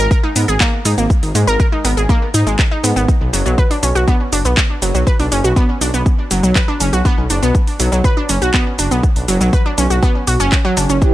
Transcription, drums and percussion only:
0.11 kick, shaker
0.36 open hi-hat, shaker
0.48 shaker
0.60 kick, clap, shaker
0.85 open hi-hat, shaker
0.98 shaker
1.10 kick, shaker
1.23 open hi-hat
1.35 open hi-hat, shaker
1.48 shaker
1.60 kick, shaker
1.85 open hi-hat, shaker
1.97 shaker
2.09 kick, shaker
2.34 open hi-hat, shaker
2.47 shaker
2.59 kick, clap, shaker
2.84 open hi-hat, shaker
2.97 shaker
3.08 kick, shaker
3.34 open hi-hat, shaker
3.46 shaker
3.58 kick, shaker
3.71 open hi-hat
3.83 open hi-hat, shaker
3.96 shaker
4.08 kick, shaker
4.33 open hi-hat, shaker
4.45 shaker
4.57 kick, clap, shaker
4.82 open hi-hat, shaker
4.95 shaker
5.07 kick, shaker
5.20 open hi-hat
5.32 open hi-hat, shaker
5.44 shaker
5.56 kick, shaker
5.81 open hi-hat, shaker
5.94 shaker
6.06 kick, shaker
6.31 open hi-hat, shaker
6.44 shaker
6.56 kick, clap, shaker
6.80 open hi-hat, shaker
6.93 shaker
7.05 kick, shaker
7.30 open hi-hat, shaker
7.43 shaker
7.55 kick, shaker
7.67 open hi-hat
7.80 open hi-hat, shaker
7.92 shaker
8.04 kick, shaker
8.29 open hi-hat, shaker
8.42 shaker
8.54 kick, clap, shaker
8.79 open hi-hat, shaker
8.91 shaker
9.03 kick, shaker
9.16 open hi-hat
9.28 open hi-hat, shaker
9.41 shaker
9.53 kick, shaker
9.78 open hi-hat, shaker
9.91 shaker
10.03 kick, shaker
10.27 open hi-hat, shaker
10.40 shaker
10.52 kick, clap, shaker
10.77 open hi-hat, shaker
10.90 shaker
11.02 kick, shaker

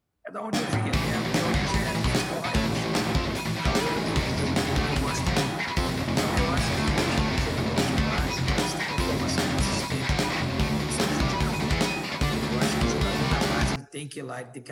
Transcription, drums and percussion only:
0.53 snare
0.73 mid tom
0.94 kick, open hi-hat
1.34 snare, open hi-hat
1.54 kick
1.74 kick, open hi-hat
2.04 kick
2.15 snare, open hi-hat
2.55 kick, open hi-hat
2.95 snare, open hi-hat
3.15 kick
3.35 open hi-hat
3.65 kick
3.75 snare, open hi-hat
4.16 kick, open hi-hat
4.56 snare, open hi-hat
4.76 kick
4.96 kick, open hi-hat
5.27 kick
5.37 snare, open hi-hat
5.76 kick, open hi-hat
6.17 snare, open hi-hat
6.37 kick
6.57 kick, open hi-hat
6.88 kick
6.98 snare, open hi-hat
7.18 kick
7.38 kick, open hi-hat
7.78 snare, open hi-hat
7.98 kick
8.18 kick, open hi-hat
8.48 kick
8.58 snare, open hi-hat
8.98 kick, open hi-hat
9.38 snare, open hi-hat
9.59 kick
9.79 open hi-hat
10.09 kick
10.19 snare, open hi-hat
10.60 kick, open hi-hat
11.00 snare, open hi-hat
11.20 kick
11.40 kick, open hi-hat
11.71 kick
11.81 snare, open hi-hat
12.21 kick, open hi-hat
12.61 snare, open hi-hat
12.81 kick
13.01 kick, open hi-hat
13.31 kick
13.41 snare, open hi-hat
13.61 kick

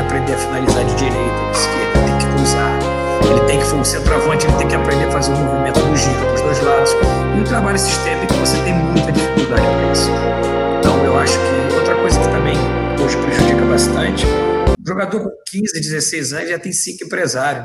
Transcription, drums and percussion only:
0.27 closed hi-hat
0.68 snare, closed hi-hat, tambourine
1.10 closed hi-hat
1.53 closed hi-hat, tambourine
1.95 kick, closed hi-hat, tambourine
2.37 closed hi-hat, tambourine
2.80 snare, closed hi-hat
3.22 snare, closed hi-hat, tambourine
3.65 closed hi-hat
4.06 kick, closed hi-hat, tambourine
4.48 kick, closed hi-hat, tambourine
4.91 closed hi-hat, tambourine
5.35 closed hi-hat
5.74 snare, closed hi-hat, tambourine
6.18 closed hi-hat
6.60 closed hi-hat, tambourine
7.03 kick, closed hi-hat, tambourine
7.45 closed hi-hat, tambourine
7.89 snare, closed hi-hat
8.29 snare, tambourine
8.53 snare
8.96 snare
9.14 snare, tambourine
9.37 snare
9.57 kick, crash, tambourine
10.00 closed hi-hat, tambourine
10.43 closed hi-hat
10.83 snare, closed hi-hat, tambourine
11.27 closed hi-hat
11.70 closed hi-hat, tambourine
12.11 kick, closed hi-hat, tambourine
12.54 closed hi-hat, tambourine
12.97 snare, closed hi-hat
13.39 snare, closed hi-hat, tambourine
13.82 closed hi-hat
14.24 kick, closed hi-hat, tambourine
14.67 kick, closed hi-hat, tambourine

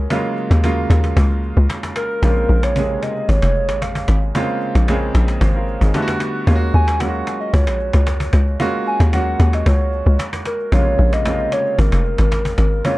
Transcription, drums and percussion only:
0.10 cajon bass
0.37 cajon slap
0.51 cajon slap
0.64 cajon bass, cajon slap
0.90 cajon slap
1.04 cajon slap
1.17 cajon bass
1.30 cajon slap
1.43 cajon slap
1.57 cajon slap
1.70 cajon bass, cajon slap
1.83 cajon bass, cajon slap
1.96 cajon slap
2.10 cajon slap
2.23 cajon bass
2.49 cajon slap
2.63 cajon slap
2.76 cajon bass, cajon slap
2.90 cajon slap
3.03 cajon slap
3.16 cajon slap
3.29 cajon bass
3.42 cajon slap
3.55 cajon slap
3.69 cajon slap
3.82 cajon bass, cajon slap
3.95 cajon bass
4.08 cajon slap
4.22 cajon slap
4.35 cajon bass
4.49 cajon slap
4.61 cajon slap
4.75 cajon slap
4.88 cajon bass, cajon slap
5.02 cajon slap
5.15 cajon slap
5.28 cajon slap
5.41 cajon bass
5.54 cajon slap
5.67 cajon slap
5.81 cajon bass
5.94 cajon bass, cajon slap
6.08 cajon bass, cajon slap
6.20 cajon slap
6.35 cajon slap
6.47 cajon bass
6.61 cajon slap
6.73 cajon slap
6.88 cajon slap
7.00 cajon bass, cajon slap
7.14 cajon slap
7.27 cajon slap
7.41 cajon slap
7.54 cajon bass
7.67 cajon slap
7.80 cajon slap
7.93 cajon slap
8.07 cajon bass, cajon slap
8.20 cajon bass
8.33 cajon slap
8.47 cajon slap
8.60 cajon bass
8.86 cajon slap
9.00 cajon slap
9.13 cajon bass, cajon slap
9.27 cajon slap
9.40 cajon slap
9.53 cajon slap
9.66 cajon bass
9.80 cajon slap
9.93 cajon slap
10.06 cajon slap
10.19 cajon bass, cajon slap
10.33 cajon bass, cajon slap
10.45 cajon slap
10.60 cajon slap
10.72 cajon bass
10.86 cajon slap
10.99 cajon slap
11.13 cajon slap
11.25 cajon bass, cajon slap
11.40 cajon slap
11.52 cajon slap
11.66 cajon slap
11.79 cajon bass
11.92 cajon slap
12.18 cajon slap
12.31 cajon bass, cajon slap
12.45 cajon bass
12.58 cajon slap
12.72 cajon slap
12.85 cajon bass

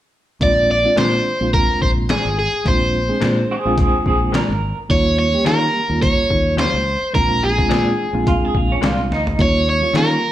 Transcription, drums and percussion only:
0.41 kick, closed hi-hat
0.97 snare, closed hi-hat
1.54 kick, closed hi-hat
1.81 kick
2.09 snare, closed hi-hat
2.66 kick, closed hi-hat
3.22 snare, closed hi-hat
3.78 kick, closed hi-hat
4.06 kick
4.34 snare, closed hi-hat
4.90 kick, closed hi-hat
5.46 snare, closed hi-hat
6.02 kick, closed hi-hat
6.31 kick
6.58 snare, closed hi-hat
7.15 kick, closed hi-hat
7.58 kick
7.71 snare, closed hi-hat
8.27 kick, closed hi-hat
8.55 kick
8.83 snare, closed hi-hat
9.12 snare
9.27 floor tom
9.39 kick, closed hi-hat
9.95 snare, closed hi-hat

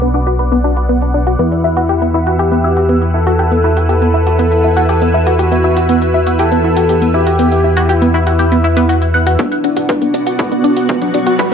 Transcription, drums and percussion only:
0.02 closed hi-hat
0.27 closed hi-hat
0.39 closed hi-hat
0.52 closed hi-hat
0.77 closed hi-hat
0.89 closed hi-hat
1.02 closed hi-hat
1.27 closed hi-hat
1.39 closed hi-hat
1.52 closed hi-hat
1.77 closed hi-hat
1.89 closed hi-hat
2.02 closed hi-hat
2.27 closed hi-hat
2.39 closed hi-hat
2.52 closed hi-hat
2.77 closed hi-hat
2.89 closed hi-hat
3.02 closed hi-hat
3.27 closed hi-hat
3.39 closed hi-hat
3.52 closed hi-hat
3.77 closed hi-hat
3.89 closed hi-hat
4.02 closed hi-hat
4.27 closed hi-hat
4.39 closed hi-hat
4.52 closed hi-hat
4.77 closed hi-hat
4.89 closed hi-hat
5.02 closed hi-hat
5.27 closed hi-hat
5.39 closed hi-hat
5.52 closed hi-hat
5.77 closed hi-hat
5.89 closed hi-hat
6.02 closed hi-hat
6.27 closed hi-hat
6.39 closed hi-hat
6.52 closed hi-hat
6.77 closed hi-hat
6.89 closed hi-hat
7.02 closed hi-hat
7.27 closed hi-hat
7.39 closed hi-hat
7.52 closed hi-hat
7.77 closed hi-hat
7.89 closed hi-hat
8.02 closed hi-hat
8.27 closed hi-hat
8.39 closed hi-hat
8.52 closed hi-hat
8.77 closed hi-hat
8.89 closed hi-hat
9.02 closed hi-hat
9.27 closed hi-hat
9.39 kick, closed hi-hat
9.52 closed hi-hat
9.64 closed hi-hat
9.77 closed hi-hat, mid tom
9.89 kick, closed hi-hat
10.02 closed hi-hat
10.14 closed hi-hat
10.27 closed hi-hat
10.39 kick, closed hi-hat, mid tom
10.52 closed hi-hat
10.64 closed hi-hat
10.77 closed hi-hat
10.89 kick, closed hi-hat
11.02 closed hi-hat, mid tom
11.14 closed hi-hat
11.27 closed hi-hat
11.39 kick, closed hi-hat

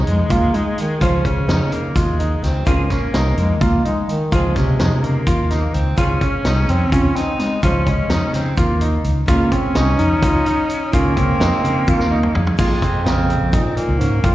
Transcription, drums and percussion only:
0.07 closed hi-hat
0.30 kick, closed hi-hat, shaker
0.54 closed hi-hat
0.78 closed hi-hat, shaker
1.01 kick, closed hi-hat, shaker
1.25 kick, closed hi-hat, shaker
1.49 snare, closed hi-hat, shaker
1.72 closed hi-hat
1.96 kick, snare, closed hi-hat, shaker
2.20 closed hi-hat
2.43 snare, closed hi-hat, shaker
2.67 kick, closed hi-hat, shaker
2.90 kick, snare, closed hi-hat, shaker
3.14 snare, closed hi-hat, shaker
3.37 closed hi-hat
3.61 kick, closed hi-hat, shaker
3.85 closed hi-hat
4.09 closed hi-hat, shaker
4.32 kick, closed hi-hat, shaker
4.56 kick, snare, closed hi-hat, shaker
4.79 snare, closed hi-hat, shaker
5.04 closed hi-hat
5.27 kick, closed hi-hat, shaker
5.50 snare, closed hi-hat
5.74 closed hi-hat
5.97 kick, closed hi-hat, shaker
6.21 kick, closed hi-hat, shaker
6.45 snare, closed hi-hat, shaker
6.69 closed hi-hat
6.92 kick, closed hi-hat, shaker
7.16 snare, closed hi-hat
7.39 snare, closed hi-hat, shaker
7.63 kick, closed hi-hat, shaker
7.87 kick, closed hi-hat, shaker
8.10 snare, closed hi-hat, shaker
8.34 snare, closed hi-hat
8.57 kick, closed hi-hat, shaker
8.81 closed hi-hat
9.04 closed hi-hat, shaker
9.28 kick, closed hi-hat, shaker
9.52 kick, closed hi-hat, shaker
9.75 snare, closed hi-hat, shaker
9.99 closed hi-hat
10.22 kick, closed hi-hat, shaker
10.46 closed hi-hat
10.69 closed hi-hat, shaker
10.93 kick, closed hi-hat, shaker
11.17 kick, closed hi-hat
11.41 snare, closed hi-hat
11.65 closed hi-hat, shaker
11.88 kick, shaker
12.00 snare
12.23 mid tom
12.35 floor tom
12.47 floor tom
12.58 kick, crash, shaker
12.82 kick, closed hi-hat
13.06 snare, closed hi-hat
13.30 closed hi-hat
13.53 kick, closed hi-hat, shaker
13.77 closed hi-hat, shaker
14.00 closed hi-hat, shaker
14.24 kick, closed hi-hat, shaker

